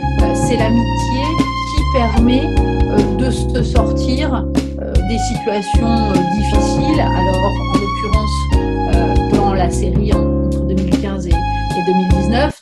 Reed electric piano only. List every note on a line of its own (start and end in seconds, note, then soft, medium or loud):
0.00 0.16 G#3 medium
0.00 0.17 C#4 medium
0.00 0.18 D#4 medium
0.00 0.19 F4 medium
0.00 0.20 C5 medium
0.18 1.47 G#3 medium
0.18 1.47 C#4 medium
0.18 1.47 D#4 medium
0.18 1.48 F4 medium
0.18 1.48 C5 medium
2.16 2.50 G#3 medium
2.16 2.51 C#4 medium
2.16 2.51 D#4 medium
2.16 2.51 F#4 medium
2.16 2.51 A#4 medium
2.56 2.94 G#3 medium
2.56 2.97 C#4 medium
2.56 2.97 D#4 medium
2.56 2.96 F#4 medium
2.56 2.98 A#4 medium
2.95 3.62 G#3 medium
2.95 3.62 C4 medium
2.95 3.63 E4 medium
2.95 3.63 F#4 medium
2.95 3.64 B4 medium
3.75 5.03 G#3 medium
3.75 5.03 C#4 medium
3.75 5.03 D#4 medium
3.75 5.04 F4 medium
3.75 5.04 C5 medium
5.74 6.51 G#3 medium
5.74 6.52 C#4 medium
5.74 6.53 D#4 medium
5.74 6.54 F4 medium
5.74 6.54 C5 medium
6.52 7.82 G#3 medium
6.52 7.82 C#4 medium
6.52 7.83 D#4 medium
6.52 7.83 F4 medium
6.52 7.84 C5 medium
8.51 8.85 G#3 medium
8.51 8.86 C#4 medium
8.51 8.86 D#4 medium
8.51 8.87 F#4 medium
8.51 8.87 A#4 medium
8.92 9.31 G#3 medium
8.92 9.33 C#4 medium
8.92 9.33 D#4 medium
8.92 9.33 F#4 medium
8.92 9.34 A#4 medium
9.32 9.98 G#3 medium
9.32 9.99 C4 medium
9.32 9.99 E4 medium
9.32 9.99 F#4 medium
9.32 9.41 A#4 medium
9.41 10.03 B4 medium
10.11 11.38 G#3 medium
10.11 11.39 C#4 medium
10.11 11.39 D#4 medium
10.11 11.39 F4 medium
10.11 11.40 C5 medium
12.09 12.51 G#3 medium
12.09 12.51 C#4 medium
12.09 12.51 D#4 medium
12.09 12.51 F4 medium
12.09 12.51 C5 medium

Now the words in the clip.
c'est l'amitié qui permet de se sortir des situations difficiles. Alors en l'occurrence, dans la série entre 2015 et, et, 2019.